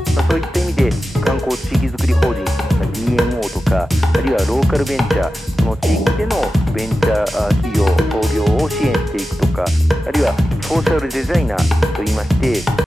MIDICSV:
0, 0, Header, 1, 6, 480
1, 0, Start_track
1, 0, Key_signature, -6, "minor"
1, 0, Tempo, 480000
1, 786, Time_signature, 4, 2, 24, 8
1, 12841, End_track
2, 0, Start_track
2, 0, Title_t, "Digital synth lead"
2, 0, Program_c, 0, 84
2, 66, Note_on_c, 0, 66, 78
2, 147, Note_off_c, 0, 66, 0
2, 1152, Note_on_c, 0, 68, 93
2, 1224, Note_off_c, 0, 68, 0
2, 1265, Note_on_c, 0, 68, 76
2, 1346, Note_off_c, 0, 68, 0
2, 2112, Note_on_c, 0, 73, 99
2, 2781, Note_off_c, 0, 73, 0
2, 7632, Note_on_c, 0, 66, 87
2, 7705, Note_off_c, 0, 66, 0
2, 7746, Note_on_c, 0, 66, 79
2, 7827, Note_off_c, 0, 66, 0
2, 7985, Note_on_c, 0, 63, 96
2, 8203, Note_off_c, 0, 63, 0
2, 8226, Note_on_c, 0, 68, 92
2, 8307, Note_off_c, 0, 68, 0
2, 8352, Note_on_c, 0, 68, 81
2, 8425, Note_off_c, 0, 68, 0
2, 8706, Note_on_c, 0, 68, 101
2, 9072, Note_off_c, 0, 68, 0
2, 12841, End_track
3, 0, Start_track
3, 0, Title_t, "Sub bass"
3, 0, Program_c, 1, 38
3, 66, Note_on_c, 1, 39, 81
3, 306, Note_on_c, 1, 27, 88
3, 321, Note_off_c, 1, 39, 0
3, 493, Note_off_c, 1, 27, 0
3, 546, Note_on_c, 1, 37, 101
3, 733, Note_off_c, 1, 37, 0
3, 786, Note_on_c, 1, 27, 101
3, 1105, Note_off_c, 1, 27, 0
3, 1152, Note_on_c, 1, 27, 86
3, 1585, Note_off_c, 1, 27, 0
3, 1631, Note_on_c, 1, 30, 99
3, 1719, Note_off_c, 1, 30, 0
3, 1985, Note_on_c, 1, 39, 85
3, 2226, Note_on_c, 1, 27, 90
3, 2240, Note_off_c, 1, 39, 0
3, 2413, Note_off_c, 1, 27, 0
3, 2466, Note_on_c, 1, 37, 100
3, 2653, Note_off_c, 1, 37, 0
3, 2706, Note_on_c, 1, 27, 97
3, 3025, Note_off_c, 1, 27, 0
3, 3072, Note_on_c, 1, 27, 83
3, 3505, Note_off_c, 1, 27, 0
3, 3552, Note_on_c, 1, 30, 100
3, 3639, Note_off_c, 1, 30, 0
3, 3906, Note_on_c, 1, 39, 84
3, 4146, Note_on_c, 1, 27, 86
3, 4161, Note_off_c, 1, 39, 0
3, 4333, Note_off_c, 1, 27, 0
3, 4386, Note_on_c, 1, 37, 101
3, 4573, Note_off_c, 1, 37, 0
3, 4626, Note_on_c, 1, 27, 98
3, 4945, Note_off_c, 1, 27, 0
3, 4992, Note_on_c, 1, 27, 82
3, 5426, Note_off_c, 1, 27, 0
3, 5472, Note_on_c, 1, 30, 102
3, 5560, Note_off_c, 1, 30, 0
3, 5826, Note_on_c, 1, 39, 85
3, 5923, Note_off_c, 1, 39, 0
3, 6192, Note_on_c, 1, 34, 90
3, 6279, Note_off_c, 1, 34, 0
3, 6305, Note_on_c, 1, 30, 94
3, 6493, Note_off_c, 1, 30, 0
3, 6546, Note_on_c, 1, 27, 97
3, 6865, Note_off_c, 1, 27, 0
3, 6912, Note_on_c, 1, 27, 82
3, 7345, Note_off_c, 1, 27, 0
3, 7391, Note_on_c, 1, 30, 101
3, 7479, Note_off_c, 1, 30, 0
3, 7746, Note_on_c, 1, 39, 86
3, 7986, Note_on_c, 1, 27, 89
3, 8001, Note_off_c, 1, 39, 0
3, 8173, Note_off_c, 1, 27, 0
3, 8226, Note_on_c, 1, 37, 99
3, 8413, Note_off_c, 1, 37, 0
3, 8466, Note_on_c, 1, 27, 101
3, 8785, Note_off_c, 1, 27, 0
3, 8832, Note_on_c, 1, 27, 88
3, 9265, Note_off_c, 1, 27, 0
3, 9312, Note_on_c, 1, 30, 105
3, 9400, Note_off_c, 1, 30, 0
3, 9666, Note_on_c, 1, 39, 88
3, 9906, Note_on_c, 1, 27, 89
3, 9921, Note_off_c, 1, 39, 0
3, 10093, Note_off_c, 1, 27, 0
3, 10145, Note_on_c, 1, 37, 101
3, 10333, Note_off_c, 1, 37, 0
3, 10386, Note_on_c, 1, 27, 99
3, 10705, Note_off_c, 1, 27, 0
3, 10752, Note_on_c, 1, 27, 84
3, 11185, Note_off_c, 1, 27, 0
3, 11231, Note_on_c, 1, 30, 101
3, 11319, Note_off_c, 1, 30, 0
3, 11585, Note_on_c, 1, 39, 84
3, 11825, Note_on_c, 1, 27, 90
3, 11840, Note_off_c, 1, 39, 0
3, 12013, Note_off_c, 1, 27, 0
3, 12066, Note_on_c, 1, 37, 99
3, 12253, Note_off_c, 1, 37, 0
3, 12305, Note_on_c, 1, 27, 100
3, 12625, Note_off_c, 1, 27, 0
3, 12672, Note_on_c, 1, 27, 88
3, 12841, Note_off_c, 1, 27, 0
3, 12841, End_track
4, 0, Start_track
4, 0, Title_t, "Zap"
4, 0, Program_c, 2, 103
4, 5826, Note_on_c, 2, 60, 62
4, 5952, Note_off_c, 2, 60, 0
4, 12841, End_track
5, 0, Start_track
5, 0, Title_t, "Percussion blips"
5, 192, Note_on_c, 9, 77, 56
5, 292, Note_off_c, 9, 77, 0
5, 432, Note_on_c, 9, 77, 81
5, 532, Note_off_c, 9, 77, 0
5, 2466, Note_on_c, 9, 77, 61
5, 2566, Note_off_c, 9, 77, 0
5, 2592, Note_on_c, 9, 77, 60
5, 2692, Note_off_c, 9, 77, 0
5, 4031, Note_on_c, 9, 77, 59
5, 4131, Note_off_c, 9, 77, 0
5, 4271, Note_on_c, 9, 77, 82
5, 4371, Note_off_c, 9, 77, 0
5, 4992, Note_on_c, 9, 77, 72
5, 5092, Note_off_c, 9, 77, 0
5, 6305, Note_on_c, 9, 77, 61
5, 6405, Note_off_c, 9, 77, 0
5, 6431, Note_on_c, 9, 77, 59
5, 6531, Note_off_c, 9, 77, 0
5, 7872, Note_on_c, 9, 77, 54
5, 7972, Note_off_c, 9, 77, 0
5, 8111, Note_on_c, 9, 77, 83
5, 8211, Note_off_c, 9, 77, 0
5, 10146, Note_on_c, 9, 77, 58
5, 10246, Note_off_c, 9, 77, 0
5, 10272, Note_on_c, 9, 77, 54
5, 10372, Note_off_c, 9, 77, 0
5, 11712, Note_on_c, 9, 77, 53
5, 11811, Note_off_c, 9, 77, 0
5, 11952, Note_on_c, 9, 77, 78
5, 12052, Note_off_c, 9, 77, 0
5, 12672, Note_on_c, 9, 77, 70
5, 12772, Note_off_c, 9, 77, 0
5, 12841, End_track
6, 0, Start_track
6, 0, Title_t, "Drums"
6, 52, Note_on_c, 9, 82, 97
6, 65, Note_on_c, 9, 45, 84
6, 66, Note_on_c, 9, 46, 87
6, 152, Note_off_c, 9, 82, 0
6, 165, Note_off_c, 9, 45, 0
6, 166, Note_off_c, 9, 46, 0
6, 194, Note_on_c, 9, 82, 42
6, 294, Note_off_c, 9, 82, 0
6, 306, Note_on_c, 9, 36, 102
6, 306, Note_on_c, 9, 37, 96
6, 307, Note_on_c, 9, 82, 49
6, 406, Note_off_c, 9, 36, 0
6, 406, Note_off_c, 9, 37, 0
6, 407, Note_off_c, 9, 82, 0
6, 430, Note_on_c, 9, 82, 27
6, 530, Note_off_c, 9, 82, 0
6, 545, Note_on_c, 9, 82, 99
6, 546, Note_on_c, 9, 46, 89
6, 645, Note_off_c, 9, 82, 0
6, 646, Note_off_c, 9, 46, 0
6, 673, Note_on_c, 9, 82, 39
6, 773, Note_off_c, 9, 82, 0
6, 786, Note_on_c, 9, 36, 127
6, 789, Note_on_c, 9, 82, 57
6, 886, Note_off_c, 9, 36, 0
6, 889, Note_off_c, 9, 82, 0
6, 912, Note_on_c, 9, 45, 98
6, 912, Note_on_c, 9, 46, 50
6, 915, Note_on_c, 9, 82, 26
6, 1012, Note_off_c, 9, 45, 0
6, 1012, Note_off_c, 9, 46, 0
6, 1015, Note_off_c, 9, 82, 0
6, 1024, Note_on_c, 9, 82, 88
6, 1026, Note_on_c, 9, 46, 84
6, 1124, Note_off_c, 9, 82, 0
6, 1126, Note_off_c, 9, 46, 0
6, 1152, Note_on_c, 9, 45, 84
6, 1156, Note_on_c, 9, 82, 37
6, 1252, Note_off_c, 9, 45, 0
6, 1256, Note_off_c, 9, 82, 0
6, 1260, Note_on_c, 9, 82, 54
6, 1265, Note_on_c, 9, 37, 99
6, 1266, Note_on_c, 9, 36, 110
6, 1360, Note_off_c, 9, 82, 0
6, 1365, Note_off_c, 9, 37, 0
6, 1366, Note_off_c, 9, 36, 0
6, 1387, Note_on_c, 9, 82, 28
6, 1392, Note_on_c, 9, 42, 39
6, 1487, Note_off_c, 9, 82, 0
6, 1492, Note_off_c, 9, 42, 0
6, 1503, Note_on_c, 9, 82, 92
6, 1505, Note_on_c, 9, 46, 89
6, 1603, Note_off_c, 9, 82, 0
6, 1605, Note_off_c, 9, 46, 0
6, 1635, Note_on_c, 9, 82, 44
6, 1735, Note_off_c, 9, 82, 0
6, 1742, Note_on_c, 9, 82, 60
6, 1745, Note_on_c, 9, 36, 127
6, 1842, Note_off_c, 9, 82, 0
6, 1845, Note_off_c, 9, 36, 0
6, 1874, Note_on_c, 9, 82, 30
6, 1974, Note_off_c, 9, 82, 0
6, 1984, Note_on_c, 9, 82, 95
6, 1985, Note_on_c, 9, 46, 85
6, 2084, Note_off_c, 9, 82, 0
6, 2085, Note_off_c, 9, 46, 0
6, 2105, Note_on_c, 9, 82, 40
6, 2205, Note_off_c, 9, 82, 0
6, 2225, Note_on_c, 9, 37, 99
6, 2226, Note_on_c, 9, 36, 108
6, 2226, Note_on_c, 9, 82, 53
6, 2325, Note_off_c, 9, 37, 0
6, 2326, Note_off_c, 9, 36, 0
6, 2326, Note_off_c, 9, 82, 0
6, 2354, Note_on_c, 9, 82, 24
6, 2454, Note_off_c, 9, 82, 0
6, 2464, Note_on_c, 9, 82, 97
6, 2465, Note_on_c, 9, 46, 86
6, 2564, Note_off_c, 9, 82, 0
6, 2565, Note_off_c, 9, 46, 0
6, 2596, Note_on_c, 9, 82, 41
6, 2696, Note_off_c, 9, 82, 0
6, 2705, Note_on_c, 9, 36, 127
6, 2706, Note_on_c, 9, 82, 55
6, 2805, Note_off_c, 9, 36, 0
6, 2806, Note_off_c, 9, 82, 0
6, 2829, Note_on_c, 9, 82, 25
6, 2832, Note_on_c, 9, 45, 96
6, 2929, Note_off_c, 9, 82, 0
6, 2932, Note_off_c, 9, 45, 0
6, 2946, Note_on_c, 9, 46, 84
6, 2947, Note_on_c, 9, 82, 104
6, 3046, Note_off_c, 9, 46, 0
6, 3047, Note_off_c, 9, 82, 0
6, 3062, Note_on_c, 9, 82, 44
6, 3071, Note_on_c, 9, 45, 81
6, 3162, Note_off_c, 9, 82, 0
6, 3171, Note_off_c, 9, 45, 0
6, 3185, Note_on_c, 9, 36, 111
6, 3186, Note_on_c, 9, 37, 101
6, 3188, Note_on_c, 9, 82, 60
6, 3285, Note_off_c, 9, 36, 0
6, 3286, Note_off_c, 9, 37, 0
6, 3288, Note_off_c, 9, 82, 0
6, 3312, Note_on_c, 9, 42, 40
6, 3320, Note_on_c, 9, 82, 29
6, 3412, Note_off_c, 9, 42, 0
6, 3420, Note_off_c, 9, 82, 0
6, 3426, Note_on_c, 9, 46, 84
6, 3428, Note_on_c, 9, 82, 93
6, 3526, Note_off_c, 9, 46, 0
6, 3528, Note_off_c, 9, 82, 0
6, 3553, Note_on_c, 9, 82, 42
6, 3653, Note_off_c, 9, 82, 0
6, 3666, Note_on_c, 9, 36, 126
6, 3668, Note_on_c, 9, 82, 54
6, 3766, Note_off_c, 9, 36, 0
6, 3768, Note_off_c, 9, 82, 0
6, 3797, Note_on_c, 9, 82, 28
6, 3897, Note_off_c, 9, 82, 0
6, 3905, Note_on_c, 9, 45, 79
6, 3906, Note_on_c, 9, 46, 82
6, 3912, Note_on_c, 9, 82, 102
6, 4005, Note_off_c, 9, 45, 0
6, 4006, Note_off_c, 9, 46, 0
6, 4012, Note_off_c, 9, 82, 0
6, 4028, Note_on_c, 9, 82, 39
6, 4128, Note_off_c, 9, 82, 0
6, 4146, Note_on_c, 9, 36, 110
6, 4146, Note_on_c, 9, 37, 100
6, 4149, Note_on_c, 9, 82, 53
6, 4246, Note_off_c, 9, 36, 0
6, 4246, Note_off_c, 9, 37, 0
6, 4249, Note_off_c, 9, 82, 0
6, 4265, Note_on_c, 9, 82, 27
6, 4365, Note_off_c, 9, 82, 0
6, 4384, Note_on_c, 9, 82, 104
6, 4386, Note_on_c, 9, 46, 86
6, 4484, Note_off_c, 9, 82, 0
6, 4486, Note_off_c, 9, 46, 0
6, 4521, Note_on_c, 9, 82, 41
6, 4621, Note_off_c, 9, 82, 0
6, 4626, Note_on_c, 9, 36, 127
6, 4630, Note_on_c, 9, 82, 61
6, 4725, Note_off_c, 9, 36, 0
6, 4730, Note_off_c, 9, 82, 0
6, 4749, Note_on_c, 9, 82, 25
6, 4751, Note_on_c, 9, 45, 95
6, 4752, Note_on_c, 9, 46, 47
6, 4849, Note_off_c, 9, 82, 0
6, 4851, Note_off_c, 9, 45, 0
6, 4852, Note_off_c, 9, 46, 0
6, 4863, Note_on_c, 9, 82, 103
6, 4866, Note_on_c, 9, 46, 80
6, 4963, Note_off_c, 9, 82, 0
6, 4966, Note_off_c, 9, 46, 0
6, 4992, Note_on_c, 9, 45, 79
6, 4994, Note_on_c, 9, 82, 38
6, 5092, Note_off_c, 9, 45, 0
6, 5094, Note_off_c, 9, 82, 0
6, 5106, Note_on_c, 9, 36, 108
6, 5106, Note_on_c, 9, 37, 94
6, 5110, Note_on_c, 9, 82, 60
6, 5206, Note_off_c, 9, 36, 0
6, 5206, Note_off_c, 9, 37, 0
6, 5210, Note_off_c, 9, 82, 0
6, 5227, Note_on_c, 9, 82, 25
6, 5232, Note_on_c, 9, 42, 40
6, 5327, Note_off_c, 9, 82, 0
6, 5332, Note_off_c, 9, 42, 0
6, 5345, Note_on_c, 9, 82, 93
6, 5346, Note_on_c, 9, 46, 86
6, 5445, Note_off_c, 9, 82, 0
6, 5446, Note_off_c, 9, 46, 0
6, 5471, Note_on_c, 9, 82, 45
6, 5571, Note_off_c, 9, 82, 0
6, 5586, Note_on_c, 9, 36, 126
6, 5587, Note_on_c, 9, 82, 53
6, 5686, Note_off_c, 9, 36, 0
6, 5687, Note_off_c, 9, 82, 0
6, 5712, Note_on_c, 9, 82, 26
6, 5812, Note_off_c, 9, 82, 0
6, 5826, Note_on_c, 9, 46, 82
6, 5832, Note_on_c, 9, 82, 88
6, 5926, Note_off_c, 9, 46, 0
6, 5932, Note_off_c, 9, 82, 0
6, 5955, Note_on_c, 9, 82, 36
6, 6055, Note_off_c, 9, 82, 0
6, 6066, Note_on_c, 9, 36, 108
6, 6066, Note_on_c, 9, 37, 94
6, 6066, Note_on_c, 9, 82, 59
6, 6166, Note_off_c, 9, 36, 0
6, 6166, Note_off_c, 9, 37, 0
6, 6166, Note_off_c, 9, 82, 0
6, 6194, Note_on_c, 9, 82, 28
6, 6294, Note_off_c, 9, 82, 0
6, 6306, Note_on_c, 9, 46, 83
6, 6315, Note_on_c, 9, 82, 103
6, 6406, Note_off_c, 9, 46, 0
6, 6415, Note_off_c, 9, 82, 0
6, 6432, Note_on_c, 9, 82, 40
6, 6532, Note_off_c, 9, 82, 0
6, 6545, Note_on_c, 9, 82, 52
6, 6546, Note_on_c, 9, 36, 121
6, 6645, Note_off_c, 9, 82, 0
6, 6646, Note_off_c, 9, 36, 0
6, 6670, Note_on_c, 9, 82, 27
6, 6671, Note_on_c, 9, 45, 91
6, 6770, Note_off_c, 9, 82, 0
6, 6771, Note_off_c, 9, 45, 0
6, 6783, Note_on_c, 9, 82, 86
6, 6786, Note_on_c, 9, 46, 82
6, 6883, Note_off_c, 9, 82, 0
6, 6886, Note_off_c, 9, 46, 0
6, 6911, Note_on_c, 9, 45, 76
6, 6913, Note_on_c, 9, 82, 37
6, 7011, Note_off_c, 9, 45, 0
6, 7013, Note_off_c, 9, 82, 0
6, 7026, Note_on_c, 9, 36, 105
6, 7026, Note_on_c, 9, 37, 91
6, 7035, Note_on_c, 9, 82, 56
6, 7126, Note_off_c, 9, 36, 0
6, 7126, Note_off_c, 9, 37, 0
6, 7135, Note_off_c, 9, 82, 0
6, 7149, Note_on_c, 9, 82, 27
6, 7152, Note_on_c, 9, 42, 37
6, 7249, Note_off_c, 9, 82, 0
6, 7252, Note_off_c, 9, 42, 0
6, 7266, Note_on_c, 9, 46, 88
6, 7266, Note_on_c, 9, 82, 94
6, 7366, Note_off_c, 9, 46, 0
6, 7366, Note_off_c, 9, 82, 0
6, 7389, Note_on_c, 9, 82, 40
6, 7489, Note_off_c, 9, 82, 0
6, 7503, Note_on_c, 9, 82, 51
6, 7506, Note_on_c, 9, 36, 124
6, 7603, Note_off_c, 9, 82, 0
6, 7606, Note_off_c, 9, 36, 0
6, 7629, Note_on_c, 9, 82, 29
6, 7729, Note_off_c, 9, 82, 0
6, 7746, Note_on_c, 9, 45, 79
6, 7746, Note_on_c, 9, 46, 81
6, 7748, Note_on_c, 9, 82, 92
6, 7846, Note_off_c, 9, 45, 0
6, 7846, Note_off_c, 9, 46, 0
6, 7848, Note_off_c, 9, 82, 0
6, 7872, Note_on_c, 9, 82, 40
6, 7971, Note_off_c, 9, 82, 0
6, 7976, Note_on_c, 9, 82, 54
6, 7986, Note_on_c, 9, 36, 108
6, 7986, Note_on_c, 9, 37, 88
6, 8076, Note_off_c, 9, 82, 0
6, 8086, Note_off_c, 9, 36, 0
6, 8086, Note_off_c, 9, 37, 0
6, 8107, Note_on_c, 9, 82, 25
6, 8207, Note_off_c, 9, 82, 0
6, 8226, Note_on_c, 9, 46, 85
6, 8231, Note_on_c, 9, 82, 90
6, 8326, Note_off_c, 9, 46, 0
6, 8331, Note_off_c, 9, 82, 0
6, 8354, Note_on_c, 9, 82, 41
6, 8454, Note_off_c, 9, 82, 0
6, 8466, Note_on_c, 9, 36, 117
6, 8467, Note_on_c, 9, 82, 54
6, 8566, Note_off_c, 9, 36, 0
6, 8567, Note_off_c, 9, 82, 0
6, 8590, Note_on_c, 9, 82, 27
6, 8592, Note_on_c, 9, 45, 88
6, 8592, Note_on_c, 9, 46, 50
6, 8690, Note_off_c, 9, 82, 0
6, 8692, Note_off_c, 9, 45, 0
6, 8692, Note_off_c, 9, 46, 0
6, 8702, Note_on_c, 9, 82, 100
6, 8705, Note_on_c, 9, 46, 84
6, 8802, Note_off_c, 9, 82, 0
6, 8805, Note_off_c, 9, 46, 0
6, 8832, Note_on_c, 9, 45, 76
6, 8837, Note_on_c, 9, 82, 38
6, 8932, Note_off_c, 9, 45, 0
6, 8937, Note_off_c, 9, 82, 0
6, 8945, Note_on_c, 9, 37, 91
6, 8946, Note_on_c, 9, 36, 102
6, 8949, Note_on_c, 9, 82, 51
6, 9045, Note_off_c, 9, 37, 0
6, 9046, Note_off_c, 9, 36, 0
6, 9049, Note_off_c, 9, 82, 0
6, 9070, Note_on_c, 9, 82, 25
6, 9071, Note_on_c, 9, 42, 35
6, 9170, Note_off_c, 9, 82, 0
6, 9171, Note_off_c, 9, 42, 0
6, 9185, Note_on_c, 9, 46, 87
6, 9190, Note_on_c, 9, 82, 99
6, 9285, Note_off_c, 9, 46, 0
6, 9290, Note_off_c, 9, 82, 0
6, 9316, Note_on_c, 9, 82, 36
6, 9416, Note_off_c, 9, 82, 0
6, 9424, Note_on_c, 9, 82, 51
6, 9426, Note_on_c, 9, 36, 117
6, 9524, Note_off_c, 9, 82, 0
6, 9526, Note_off_c, 9, 36, 0
6, 9556, Note_on_c, 9, 82, 25
6, 9656, Note_off_c, 9, 82, 0
6, 9662, Note_on_c, 9, 82, 79
6, 9665, Note_on_c, 9, 46, 84
6, 9762, Note_off_c, 9, 82, 0
6, 9765, Note_off_c, 9, 46, 0
6, 9795, Note_on_c, 9, 82, 43
6, 9895, Note_off_c, 9, 82, 0
6, 9905, Note_on_c, 9, 82, 52
6, 9906, Note_on_c, 9, 36, 101
6, 9906, Note_on_c, 9, 37, 88
6, 10005, Note_off_c, 9, 82, 0
6, 10006, Note_off_c, 9, 36, 0
6, 10006, Note_off_c, 9, 37, 0
6, 10030, Note_on_c, 9, 82, 26
6, 10130, Note_off_c, 9, 82, 0
6, 10140, Note_on_c, 9, 82, 90
6, 10146, Note_on_c, 9, 46, 88
6, 10240, Note_off_c, 9, 82, 0
6, 10246, Note_off_c, 9, 46, 0
6, 10271, Note_on_c, 9, 82, 36
6, 10371, Note_off_c, 9, 82, 0
6, 10380, Note_on_c, 9, 82, 47
6, 10386, Note_on_c, 9, 36, 116
6, 10480, Note_off_c, 9, 82, 0
6, 10486, Note_off_c, 9, 36, 0
6, 10512, Note_on_c, 9, 45, 96
6, 10515, Note_on_c, 9, 82, 26
6, 10612, Note_off_c, 9, 45, 0
6, 10615, Note_off_c, 9, 82, 0
6, 10625, Note_on_c, 9, 46, 91
6, 10631, Note_on_c, 9, 82, 86
6, 10725, Note_off_c, 9, 46, 0
6, 10731, Note_off_c, 9, 82, 0
6, 10752, Note_on_c, 9, 45, 75
6, 10752, Note_on_c, 9, 82, 35
6, 10852, Note_off_c, 9, 45, 0
6, 10852, Note_off_c, 9, 82, 0
6, 10859, Note_on_c, 9, 82, 48
6, 10865, Note_on_c, 9, 36, 101
6, 10865, Note_on_c, 9, 37, 94
6, 10959, Note_off_c, 9, 82, 0
6, 10965, Note_off_c, 9, 36, 0
6, 10965, Note_off_c, 9, 37, 0
6, 10983, Note_on_c, 9, 82, 24
6, 10992, Note_on_c, 9, 42, 36
6, 11083, Note_off_c, 9, 82, 0
6, 11092, Note_off_c, 9, 42, 0
6, 11106, Note_on_c, 9, 46, 92
6, 11106, Note_on_c, 9, 82, 98
6, 11206, Note_off_c, 9, 46, 0
6, 11206, Note_off_c, 9, 82, 0
6, 11238, Note_on_c, 9, 82, 35
6, 11338, Note_off_c, 9, 82, 0
6, 11345, Note_on_c, 9, 36, 119
6, 11350, Note_on_c, 9, 82, 54
6, 11445, Note_off_c, 9, 36, 0
6, 11450, Note_off_c, 9, 82, 0
6, 11474, Note_on_c, 9, 82, 24
6, 11574, Note_off_c, 9, 82, 0
6, 11578, Note_on_c, 9, 82, 80
6, 11585, Note_on_c, 9, 45, 81
6, 11586, Note_on_c, 9, 46, 90
6, 11678, Note_off_c, 9, 82, 0
6, 11685, Note_off_c, 9, 45, 0
6, 11686, Note_off_c, 9, 46, 0
6, 11715, Note_on_c, 9, 82, 39
6, 11815, Note_off_c, 9, 82, 0
6, 11825, Note_on_c, 9, 36, 102
6, 11826, Note_on_c, 9, 37, 94
6, 11831, Note_on_c, 9, 82, 55
6, 11925, Note_off_c, 9, 36, 0
6, 11926, Note_off_c, 9, 37, 0
6, 11931, Note_off_c, 9, 82, 0
6, 11953, Note_on_c, 9, 82, 23
6, 12053, Note_off_c, 9, 82, 0
6, 12066, Note_on_c, 9, 46, 89
6, 12068, Note_on_c, 9, 82, 83
6, 12166, Note_off_c, 9, 46, 0
6, 12168, Note_off_c, 9, 82, 0
6, 12187, Note_on_c, 9, 82, 36
6, 12287, Note_off_c, 9, 82, 0
6, 12303, Note_on_c, 9, 82, 45
6, 12305, Note_on_c, 9, 36, 120
6, 12403, Note_off_c, 9, 82, 0
6, 12405, Note_off_c, 9, 36, 0
6, 12431, Note_on_c, 9, 45, 95
6, 12432, Note_on_c, 9, 46, 53
6, 12433, Note_on_c, 9, 82, 28
6, 12531, Note_off_c, 9, 45, 0
6, 12532, Note_off_c, 9, 46, 0
6, 12533, Note_off_c, 9, 82, 0
6, 12545, Note_on_c, 9, 46, 92
6, 12549, Note_on_c, 9, 82, 95
6, 12645, Note_off_c, 9, 46, 0
6, 12649, Note_off_c, 9, 82, 0
6, 12672, Note_on_c, 9, 42, 37
6, 12672, Note_on_c, 9, 45, 82
6, 12676, Note_on_c, 9, 82, 37
6, 12772, Note_off_c, 9, 42, 0
6, 12772, Note_off_c, 9, 45, 0
6, 12776, Note_off_c, 9, 82, 0
6, 12783, Note_on_c, 9, 82, 52
6, 12785, Note_on_c, 9, 36, 98
6, 12785, Note_on_c, 9, 37, 92
6, 12841, Note_off_c, 9, 36, 0
6, 12841, Note_off_c, 9, 37, 0
6, 12841, Note_off_c, 9, 82, 0
6, 12841, End_track
0, 0, End_of_file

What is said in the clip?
まあ、そういった意味で観光地域づくり法人 DMO とかあるいはローカルベンチャーその地域でのベンチャー企業創業を支援していくとか あるいはソーシャルデザイナーといいまして